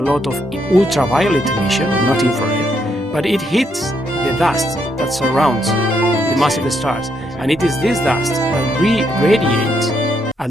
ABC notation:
X:1
M:2/4
L:1/16
Q:1/4=129
K:C
V:1 name="Violin"
g2 f2 d2 e2 | d2 c2 c G3 | g2 f2 d3 c | B4 c d e f |
g2 f4 e2 | d2 c2 c G3 | g2 f2 e2 d2 | c6 z2 |
g2 f4 e2 | d2 c2 c G3 | g2 f2 d3 c |]
V:2 name="Grand piano"
C,, G, c e C,, G, B f | C,, G, c e c' e G c | A,, C c f A,, D c ^f | G,, D d g d' g d G |
C,, E c g C,, D B g | C,, E c g c' g e c | A,, F c a G,, F B a | C,, E c g c' g e c |
C,, E c g C,, D B g | C,, C c e c' e c E | A,, C c f A,, C d ^f |]
V:3 name="Cello"
G2 F2 D2 E2 | D2 C2 C G,3 | G2 F2 D3 C | B,4 C D E F |
G2 F4 E2 | D2 C2 C G,3 | G2 F2 E2 D2 | C6 z2 |
G2 F4 E2 | D2 C2 C G,3 | G2 F2 D3 C |]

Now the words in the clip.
lot of ultraviolet emission, not infrared, mm. but it hits the dust that surrounds the I massive see. stars. And it is this dust that re- radiates at